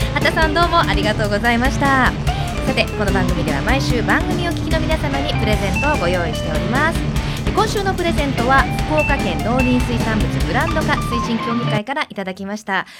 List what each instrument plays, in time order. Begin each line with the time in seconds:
Already playing: lead electric guitar C5
0.00 fingered electric bass A1, overdriven electric guitar A2 E3 A3, kick, ride
0.21 fingered electric bass A#1, overdriven electric guitar A#2 F3, lead electric guitar A4, snare, ride
0.32 fingered electric bass D1, overdriven electric guitar D2 A2
0.41 fingered electric bass G1, overdriven electric guitar G2 D3, lead electric guitar G4, kick, ride
0.51 fingered electric bass D1, overdriven electric guitar D2 A2
0.62 fingered electric bass D1, overdriven electric guitar D2 A2, lead electric guitar F4, kick, ride
0.66 overdriven electric guitar D3
0.82 fingered electric bass D1, overdriven electric guitar D2 A2, lead electric guitar D4, ride
0.93 fingered electric bass G1, overdriven electric guitar G2, kick
0.97 overdriven electric guitar D3
1.03 fingered electric bass D1, overdriven electric guitar D2 A2, snare, ride
1.13 fingered electric bass D1, overdriven electric guitar D2 A2
1.24 ride
1.34 fingered electric bass D1, overdriven electric guitar D2 A2
1.45 ride
1.55 fingered electric bass D1, overdriven electric guitar D2 A2
1.64 fingered electric bass A1, overdriven electric guitar A2 E3 A3, kick, ride
1.85 fingered electric bass A#1, overdriven electric guitar A#2 F3, snare, ride
1.96 fingered electric bass D1, overdriven electric guitar D2 A2
2.06 fingered electric bass G1, overdriven electric guitar G2 D3, kick, ride
2.17 fingered electric bass D1, overdriven electric guitar D2 A2
2.27 fingered electric bass D1, overdriven electric guitar D2 A2 D3, lead electric guitar G5, kick, ride
2.40 lead electric guitar F5
2.48 fingered electric bass D1, overdriven electric guitar D2 A2, ride
2.55 fingered electric bass G1, overdriven electric guitar G2 D3, lead electric guitar D5, kick
2.67 fingered electric bass D1, overdriven electric guitar D2 A2, lead electric guitar C5, snare, ride
2.77 fingered electric bass D1, overdriven electric guitar D2 A2
2.83 lead electric guitar A4
2.87 ride
2.93 lead electric guitar G#4
2.99 fingered electric bass D1, overdriven electric guitar D2 A2
3.08 fingered electric bass E1, overdriven electric guitar E2 B2 E3, lead electric guitar G4, kick, ride
3.23 lead electric guitar F4
3.29 fingered electric bass D1, overdriven electric guitar D2 A2, kick, ride
3.37 fingered electric bass E1, overdriven electric guitar E2 B2, lead electric guitar D4
3.47 fingered electric bass D1, overdriven electric guitar D2 A2 D3, lead electric guitar D4, snare, ride
3.69 fingered electric bass C2, overdriven electric guitar C3 G3 C4, kick, ride
3.90 fingered electric bass D1, overdriven electric guitar D2 A2 D3, kick, ride
4.07 fingered electric bass D1, overdriven electric guitar D2, ride
4.12 overdriven electric guitar A2
4.20 fingered electric bass G1, overdriven electric guitar G2 D3, kick
4.28 fingered electric bass D1, overdriven electric guitar D2 A2, snare, ride
4.38 fingered electric bass D1, overdriven electric guitar D2 A2
4.51 ride
4.58 fingered electric bass D1, overdriven electric guitar D2
4.62 overdriven electric guitar A2
4.71 fingered electric bass E1, overdriven electric guitar E2 B2 E3, kick, ride
4.91 fingered electric bass D1, overdriven electric guitar D2 A2, kick, ride
4.99 fingered electric bass E1, overdriven electric guitar E2 B2
5.10 fingered electric bass D1, overdriven electric guitar D2 A2 D3, snare
5.14 lead electric guitar F5
5.29 fingered electric bass C2, overdriven electric guitar C3, mid tom
5.34 overdriven electric guitar G3 C4, lead electric guitar G5
5.42 floor tom
5.53 fingered electric bass D1, overdriven electric guitar D2 A2 D3, kick, crash
5.71 fingered electric bass D1, overdriven electric guitar D2 A2, ride
5.76 lead electric guitar A5
5.83 fingered electric bass G1, overdriven electric guitar G2 D3, kick
5.93 fingered electric bass D1, overdriven electric guitar D2 A2, lead electric guitar G5, snare, ride
6.04 fingered electric bass D1, overdriven electric guitar D2 A2
6.14 lead electric guitar F5, ride
6.24 fingered electric bass D1, overdriven electric guitar D2 A2
6.33 lead electric guitar D5, ride
6.44 fingered electric bass D1, overdriven electric guitar D2 A2
6.53 fingered electric bass A1, overdriven electric guitar A2 E3 A3, kick, ride
6.75 fingered electric bass A#1, overdriven electric guitar A#2 F3, snare, ride
6.85 fingered electric bass D1, overdriven electric guitar D2 A2
6.94 fingered electric bass G1, overdriven electric guitar G2 D3, kick, ride
7.05 fingered electric bass D1, overdriven electric guitar D2 A2
7.14 fingered electric bass D1, overdriven electric guitar D2 A2 D3, kick, ride
7.35 fingered electric bass D1, overdriven electric guitar D2 A2, ride
7.46 fingered electric bass G1, overdriven electric guitar G2 D3, kick
7.56 fingered electric bass D1, overdriven electric guitar D2 A2, snare, ride
7.66 fingered electric bass D1, overdriven electric guitar D2 A2
7.77 ride
7.86 fingered electric bass D1, overdriven electric guitar D2 A2
7.98 ride
8.07 fingered electric bass D1, overdriven electric guitar D2 A2
8.16 fingered electric bass A1, overdriven electric guitar A2 E3 A3, kick, ride
8.37 fingered electric bass A#1, overdriven electric guitar A#2 F3, lead electric guitar F5, snare, ride
8.47 fingered electric bass D1, overdriven electric guitar D2 A2
8.56 fingered electric bass G1, overdriven electric guitar G2 D3, lead electric guitar G5, kick, ride
8.61 distorted electric guitar G2 D3
8.67 fingered electric bass D1, overdriven electric guitar D2 A2
8.77 fingered electric bass D1, overdriven electric guitar D2 A2 D3, kick, ride
8.98 fingered electric bass D1, overdriven electric guitar D2 A2, lead electric guitar A5, ride
9.07 fingered electric bass G1, overdriven electric guitar G2 D3, kick
9.17 fingered electric bass D1, overdriven electric guitar D2 A2, lead electric guitar G5, snare, ride
9.22 distorted electric guitar D2
9.29 fingered electric bass D1, overdriven electric guitar D2 A2
9.39 lead electric guitar F5, ride
9.50 fingered electric bass D1, overdriven electric guitar D2 A2
9.59 fingered electric bass E1, overdriven electric guitar E2 B2 E3, lead electric guitar A5, kick, ride
9.79 fingered electric bass D1, overdriven electric guitar D2 A2, kick, ride
9.90 fingered electric bass E1, overdriven electric guitar E2 B2
10.00 fingered electric bass D1, overdriven electric guitar D2 A2 D3, snare, ride
10.20 fingered electric bass C2, overdriven electric guitar C3 G3 C4, kick, ride
10.40 fingered electric bass D1, overdriven electric guitar D2 A2 D3, kick, ride
10.60 fingered electric bass D1, overdriven electric guitar D2 A2, ride
10.68 fingered electric bass G1, overdriven electric guitar G2, lead electric guitar D6, kick
10.73 overdriven electric guitar D3
10.81 fingered electric bass D1, overdriven electric guitar D2 A2, snare, ride
10.91 fingered electric bass D1, overdriven electric guitar D2 A2
10.97 lead electric guitar D6
11.02 ride
11.11 fingered electric bass D1, overdriven electric guitar D2 A2, lead electric guitar C6
11.22 overdriven electric guitar E2 B2 E3, lead electric guitar A5
11.39 overdriven electric guitar D2, lead electric guitar C6
11.44 overdriven electric guitar A2
11.51 overdriven electric guitar E2 B2, lead electric guitar D6
11.62 overdriven electric guitar D2 A2 D3, high tom
11.67 lead electric guitar D5
11.73 snare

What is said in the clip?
畑さんどうもありがとうございました。さてこの番組では毎週番組を聞きの皆様にプレゼントをご用意しております。今週のプレゼントは福岡県農林水産物ブランド化推進協議会からいただきました。